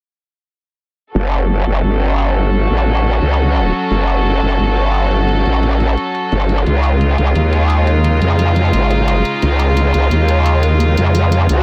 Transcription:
1.15 F#1 F#3 C#4 F#4 A4, closed hi-hat
1.32 closed hi-hat
1.49 closed hi-hat
1.67 F#1, closed hi-hat
1.84 G1, closed hi-hat
2.01 closed hi-hat
2.18 closed hi-hat
2.36 closed hi-hat
2.53 closed hi-hat
2.70 A1, closed hi-hat
2.87 closed hi-hat
3.04 closed hi-hat
3.22 C#2, closed hi-hat
3.39 closed hi-hat
3.56 closed hi-hat
3.73 closed hi-hat
3.91 F#1, closed hi-hat
4.08 closed hi-hat
4.25 closed hi-hat
4.42 F#1, closed hi-hat
4.60 G1, closed hi-hat
4.77 closed hi-hat
4.94 closed hi-hat
5.11 closed hi-hat
5.28 closed hi-hat
5.46 A1, closed hi-hat
5.63 closed hi-hat
5.80 closed hi-hat
5.98 closed hi-hat
6.15 closed hi-hat
6.32 G1, closed hi-hat
6.49 closed hi-hat
6.66 C#2 C#3 G#3 D#4 F4, closed hi-hat
6.84 closed hi-hat
7.01 closed hi-hat
7.18 C#2, closed hi-hat
7.35 D#2, closed hi-hat
7.53 closed hi-hat
7.70 closed hi-hat
7.87 closed hi-hat
8.04 closed hi-hat
8.22 F2, closed hi-hat
8.39 closed hi-hat
8.56 closed hi-hat
8.73 G#1, closed hi-hat
8.91 closed hi-hat
9.08 closed hi-hat
9.25 closed hi-hat
9.42 C#2, closed hi-hat
9.60 closed hi-hat
9.77 closed hi-hat
9.94 C#2, closed hi-hat
10.11 D#2, closed hi-hat
10.29 closed hi-hat
10.46 closed hi-hat
10.63 closed hi-hat
10.80 closed hi-hat
10.97 F2, closed hi-hat
11.15 closed hi-hat
11.32 closed hi-hat
11.49 C#2, closed hi-hat, swell

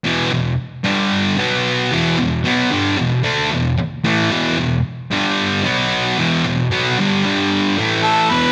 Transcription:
0.04 E2 B2 E3
0.31 E2 B2
0.84 G2 D3 G3
1.37 B2 F#3 B3
1.92 E2 B2 E3
2.18 E2 B2
2.44 B2 F#3 B3
2.70 G2 D3 G3
2.98 E2 B2
3.24 D3 A3 D4
3.51 E2 B2
3.78 muted distorted electric guitar stroke
4.04 A2 E3 A3
4.30 E2 B2 E3
4.57 E2 B2
5.11 G2 D3 G3
5.64 B2 F#3 B3
6.17 E2 B2 E3
6.45 E2 B2
6.71 B2 F#3 B3
6.98 G2 D3 G3
7.25 G2 D3 G3
7.77 A2 E3 A3
8.03 A4
8.30 E2 B2 E3 B4

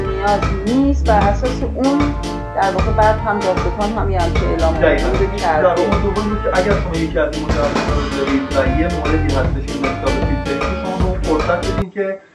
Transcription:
0.04 A1 C#4 E4 A4
0.26 E3 A3 C#4 E4 A4, closed hi-hat
0.42 E2, kick, cross-stick
0.65 E3 A3 C#4 E4 A4, closed hi-hat
0.82 C#2 E4 A4
1.05 E3 A3 C#4 E4 A4, closed hi-hat
1.21 A1, kick, cross-stick
1.44 E3 A3 C#4 E4 A4, cross-stick, closed hi-hat
1.61 D2
1.83 F3 A3 D4 F4 A4, closed hi-hat
2.00 G1, kick, cross-stick
2.22 F3 A3 D4 F4 A4, closed hi-hat
2.39 A1 F4 A4
2.61 F3 A3 D4 F4 A4, closed hi-hat
2.78 F1 D4 F4 A4, kick, cross-stick
3.00 F3 A3 D4 F4 A4, closed hi-hat
3.17 A#1 D4 F4 A#4
3.40 F3 A#3 D4 F4 A#4, cross-stick, closed hi-hat
3.57 G1, kick, cross-stick
3.79 F3 A#3 D4 F4 A#4, closed hi-hat
3.96 F1 F4 A#4
4.19 F3 A#3 D4 F4 A#4, closed hi-hat
4.34 A#1 A#3 D4 F4, kick, cross-stick
4.57 D2 F3 A#3 D4 F4 A#4, closed hi-hat
4.73 G1 A#3 D4 G4
4.97 G3 A#3 D4 G4 A#4, closed hi-hat
5.13 A1 D4 G4 A#4, kick, cross-stick
5.36 G3 A#3 D4 G4 A#4, closed hi-hat
5.52 A#1 D4 G4 A4 A#4
5.75 G3 A#3 D4 G4 A#4, closed hi-hat
5.92 E1, kick, cross-stick
6.13 G3 A#3 D4 G4 A#4, closed hi-hat
6.29 A1 C#4 E4 A4
6.53 E3 A3 C#4 E4 A4, closed hi-hat
6.70 C#2, kick, cross-stick
6.92 E3 A3 C#4 E4 A4, closed hi-hat
7.10 A1 E4 A4
7.32 E3 A3 C#4 E4 A4, closed hi-hat
7.49 A1, kick, snare
7.62 snare
7.71 E3 A3 C#4 E4 A4
7.75 snare
7.88 D2, kick, crash
8.10 F3 A3 C#4 D4 F4 A4, closed hi-hat
8.27 F2 D4, cross-stick
8.49 F2 F3 A3 D4 F4 A4, closed hi-hat
8.66 D2 F4, kick
8.88 F3 A3 D4 F4 A4, closed hi-hat
9.05 F1 G4, cross-stick
9.27 F3 A3 D4 F4 A4, closed hi-hat
9.44 A#1, kick
9.67 F3 A#3 D4 F4 A#4, closed hi-hat
9.83 G1 F4, cross-stick
10.05 A1 F3 A#3 D4 F4 A#4, closed hi-hat
10.22 A#1, kick
10.44 F3 A#3 C#4 D4 F4 A#4, closed hi-hat
10.61 D2, cross-stick
10.82 F3 A#3 D4 F4 A#4, open hi-hat
11.00 G1, kick, hi-hat pedal
11.21 G3 A#3 C#4 D4 G4 A#4, closed hi-hat
11.39 A1 D4, cross-stick
11.61 G1 G3 A#3 D4 E4 G4 A#4, closed hi-hat
11.78 A#1, kick

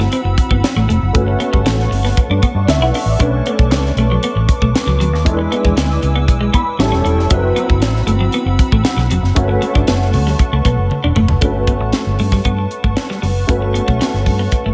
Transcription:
Already playing: F#3 C4 E4 B4 F#5 B5 E6
0.12 C4, closed hi-hat
0.24 F#1, muted clean electric guitar stroke
0.38 kick, closed hi-hat
0.50 G1 B3, kick
0.64 muted clean electric guitar stroke, snare, closed hi-hat
0.76 A1 A3
0.89 F1 A3, closed hi-hat
1.02 F#1
1.13 G1 A3 C#4 F#4 B4 A5 C#6, kick, closed hi-hat
1.28 muted clean electric guitar stroke
1.40 B3, closed hi-hat
1.53 G1 G3, kick
1.66 A1 A3, snare, closed hi-hat
1.80 snare
1.91 G1, muted clean electric guitar stroke, open hi-hat
2.05 B3, snare
2.17 muted clean electric guitar stroke, kick, closed hi-hat
2.30 G2 D4
2.42 B3, kick, closed hi-hat
2.54 G2 D5
2.67 D2 E5, muted clean electric guitar stroke, snare, closed hi-hat
2.80 B1 E4 F#5, snare
2.94 D4 E5, open hi-hat
3.06 A1 D5
3.19 B1 A3 C#4 D4 B4 D6, kick, closed hi-hat
3.46 B3, closed hi-hat
3.59 B1, muted clean electric guitar stroke, kick
3.71 C#2, muted clean electric guitar stroke, snare, closed hi-hat
3.85 snare
3.96 B1 A3, closed hi-hat
4.12 F#3
4.23 B3, closed hi-hat
4.35 A1, muted clean electric guitar stroke
4.49 kick, closed hi-hat
4.61 B1 A3, kick
4.75 muted clean electric guitar stroke, snare, closed hi-hat
4.86 C#2 F#3
5.00 D2 F#3, closed hi-hat
5.13 D#2, snare
5.25 E2 G#3 D4 E4 A4 G#5 E6, kick, closed hi-hat
5.33 B4
5.39 muted clean electric guitar stroke
5.52 B3, closed hi-hat
5.64 E2 G#3, kick
5.76 D2 B3, snare, closed hi-hat
5.90 snare
6.02 C#2, muted clean electric guitar stroke, closed hi-hat
6.16 B3
6.28 B1, muted clean electric guitar stroke, kick, closed hi-hat
6.41 G#3
6.54 B3 B5, kick, closed hi-hat
6.79 A1 G3 C#4 E4 A4 G5 A5 C#6, muted clean electric guitar stroke, snare, closed hi-hat
6.91 E1 C#4, snare
7.05 E1 C#4, closed hi-hat
7.18 F1, snare
7.30 F#1 F#3 C4 D4 E4 B4 F#5 B5 E6, kick, closed hi-hat
7.56 B3, closed hi-hat
7.69 F#1, muted clean electric guitar stroke, kick
7.81 A1, muted clean electric guitar stroke, snare, closed hi-hat
7.96 snare
8.06 G1 A3, closed hi-hat
8.21 F#3
8.32 B3, closed hi-hat
8.45 F#1, muted clean electric guitar stroke
8.59 kick, closed hi-hat
8.72 A1 A3, kick
8.85 muted clean electric guitar stroke, snare, closed hi-hat
8.97 B1 F#3, snare
9.10 F1 F#3, closed hi-hat
9.22 F#1, snare
9.35 A3 C#4 F#4 A#4 B4 A5 C#6, kick, closed hi-hat
9.43 B4
9.49 muted clean electric guitar stroke
9.62 A3, closed hi-hat
9.75 G1 D4, kick
9.87 F#1 B3, snare, closed hi-hat
10.02 snare
10.13 D2, muted clean electric guitar stroke, open hi-hat
10.27 G3, snare
10.39 muted clean electric guitar stroke, kick, closed hi-hat
10.52 C#2 A3
10.65 B1 B3, kick, closed hi-hat
10.78 F#1
10.91 muted clean electric guitar stroke, high tom
11.04 E1 D4
11.16 F1 A3, mid tom
11.28 F#1, floor tom
11.41 G1 A3 C#4 D4 F#4 B4 F#5 A5 C#6, kick, closed hi-hat
11.67 B3, kick, closed hi-hat
11.80 A1, muted clean electric guitar stroke
11.93 muted clean electric guitar stroke, snare, closed hi-hat
12.06 G1
12.19 G2 A3, open hi-hat
12.32 G3, kick, snare
12.45 G2 B3, kick, closed hi-hat
12.58 muted clean electric guitar stroke
12.71 closed hi-hat
12.84 G1 A3, kick
12.97 muted clean electric guitar stroke, snare, closed hi-hat
13.10 G3, snare
13.22 F#1 G3, open hi-hat
13.47 G1 A3 C#4 F#4 B4, kick, closed hi-hat
13.62 muted clean electric guitar stroke
13.74 B3, closed hi-hat
13.88 B1 A3, kick
14.01 B3, snare, closed hi-hat
14.14 G1, snare
14.26 G2, muted clean electric guitar stroke, kick, open hi-hat
14.39 B3
14.52 muted clean electric guitar stroke, kick, closed hi-hat
14.66 G1 A3

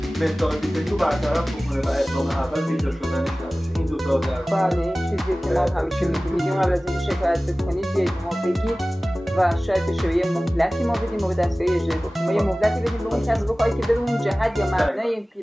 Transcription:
0.03 A3 C#4 F#4, snare, shaker
0.15 F#2, snare, open hi-hat, shaker
0.27 snare, shaker
0.39 kick, snare, closed hi-hat, shaker
0.51 snare, shaker
0.63 F#2 A3 C#4 F#4, snare, open hi-hat, shaker
0.75 snare, shaker
0.87 B3 E4 F#4, kick, snare, closed hi-hat, shaker
0.99 snare, shaker
1.11 B1, snare, open hi-hat, shaker
1.23 snare, shaker
1.35 snare, closed hi-hat, shaker
1.47 snare, shaker
1.59 B1, open hi-hat, shaker
1.72 shaker
1.83 B3 E4 G#4 B4, kick, closed hi-hat, crash, shaker
1.95 shaker
2.07 E2 B4, open hi-hat, shaker
2.19 B3 E4 G#4 B4, shaker
2.31 kick, snare, clap, closed hi-hat, shaker
2.43 shaker
2.55 E3 C#5, open hi-hat, shaker
2.67 B3 E4 G#4 B4, shaker
2.79 kick, closed hi-hat, shaker
2.91 shaker
3.03 E2 B3 E4 G#4 B4 C#5, open hi-hat, shaker
3.15 shaker
3.27 kick, snare, clap, closed hi-hat, shaker
3.39 B3 E4 G#4 C#5, shaker
3.51 E2, open hi-hat, shaker
3.63 shaker
3.75 B3 E4 G#4 B4, kick, closed hi-hat, shaker
3.87 shaker
3.99 E2 B4, open hi-hat, shaker
4.11 B3 E4 G#4 B4, shaker
4.23 kick, snare, clap, closed hi-hat, shaker
4.35 shaker
4.47 E3 E5, open hi-hat, shaker
4.59 B3 E4 G#4 B4, shaker
4.71 E5, kick, closed hi-hat, shaker
4.83 shaker
4.95 E2 B3 E4 G#4 B4 F#5, open hi-hat, shaker
5.07 shaker
5.19 kick, snare, clap, closed hi-hat, shaker
5.31 B3 E4 G#4 B4, shaker
5.43 C#2 C#4 F4 G#4 B4, open hi-hat, shaker
5.55 shaker
5.67 kick, closed hi-hat, shaker
5.79 shaker
5.91 C#2 C#5, open hi-hat, shaker
6.03 C#4 F4 G#4 C#5, shaker
6.15 kick, snare, clap, closed hi-hat, shaker
6.27 shaker
6.39 C#3 F5, open hi-hat, shaker
6.51 C#4 F4 G#4 B4, shaker
6.63 kick, closed hi-hat, shaker
6.75 shaker
6.87 C#2 C#4 F4 G#4 B4 F5, open hi-hat, shaker
6.99 shaker
7.11 kick, snare, clap, closed hi-hat, shaker
7.23 C#4 F4 G#4 B4, shaker
7.35 C#2, open hi-hat, shaker
7.47 shaker
7.59 C#4 F#4 A4 C#5, kick, closed hi-hat, shaker
7.71 shaker
7.83 F#2 C#5, open hi-hat, shaker
7.95 C#4 F#4 A4 D#5, shaker
8.07 kick, snare, clap, closed hi-hat, shaker
8.19 shaker
8.31 F#3 E5, open hi-hat, shaker
8.43 C#4 F#4 A4 C#5, shaker
8.55 E5, kick, closed hi-hat, shaker
8.67 clap, shaker
8.79 F#2 C#4 F#4 A4 C#5 F#5, open hi-hat, shaker
8.91 shaker
9.03 E5, kick, closed hi-hat, high tom, shaker
9.15 C#4 F#4 A4 C#5, shaker
9.27 F#2 C#5, mid tom, open hi-hat, shaker
9.39 floor tom, shaker
9.51 B3 E4 G#4 B4, kick, closed hi-hat, shaker
9.63 shaker
9.75 E2 B4, open hi-hat, shaker
9.87 B3 E4 G#4 B4, shaker
9.99 kick, snare, clap, closed hi-hat, shaker
10.11 shaker
10.23 E3 C#5, open hi-hat, shaker
10.35 B3 E4 G#4 B4, shaker
10.47 kick, closed hi-hat, shaker
10.59 shaker
10.71 E2 B3 E4 G#4 B4 C#5, open hi-hat, shaker
10.83 shaker
10.95 kick, snare, clap, closed hi-hat, shaker
11.07 B3 E4 G#4 B4, shaker
11.19 E2, open hi-hat, shaker
11.31 shaker
11.43 B3 E4 G#4 C#5, kick, closed hi-hat, shaker
11.55 shaker
11.67 E2 B4, open hi-hat, shaker
11.79 B3 E4 G#4 B4, shaker
11.91 kick, snare, clap, closed hi-hat, shaker
12.03 shaker
12.15 E3 E5, open hi-hat, shaker
12.27 B3 E4 G#4 B4, shaker
12.39 E5, kick, closed hi-hat, shaker
12.51 shaker
12.63 E2 B3 E4 G#4 B4 F#5, open hi-hat, shaker
12.75 shaker
12.87 kick, snare, clap, closed hi-hat, shaker
12.99 B3 E4 G#4 B4, shaker
13.11 C#2 C#4 F4 G#4 B4, open hi-hat, shaker
13.23 shaker
13.35 kick, closed hi-hat, shaker
13.47 shaker
13.59 C#2 C#5, open hi-hat, shaker
13.71 C#4 F4 G#4 B4, shaker
13.83 kick, snare, clap, closed hi-hat, shaker
13.95 shaker
14.07 C#3 F5, open hi-hat, shaker
14.19 C#4 F4 G#4 B4, shaker
14.31 kick, closed hi-hat, shaker
14.43 shaker
14.55 C#2 C#4 F4 G#4 B4 F5, open hi-hat, shaker
14.67 shaker
14.79 kick, snare, clap, closed hi-hat, shaker

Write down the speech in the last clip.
مصداق فیلترینگ رو برطرف بکنه و اقدام اول فیلتر شدنش نباشه. این دوتا در بله این چیزی که ما همیشه میگیم. میگیم. قبل از اینکه شکایت بکنید بیایید به ما بگید و شاید بشه یه مهلتی ما بدیم ما به دستگاه اجرایی گفتیم. ما یه خب. مهلتی بدیم به اون کسب و کاری که بره اون جهت یا مبنای این که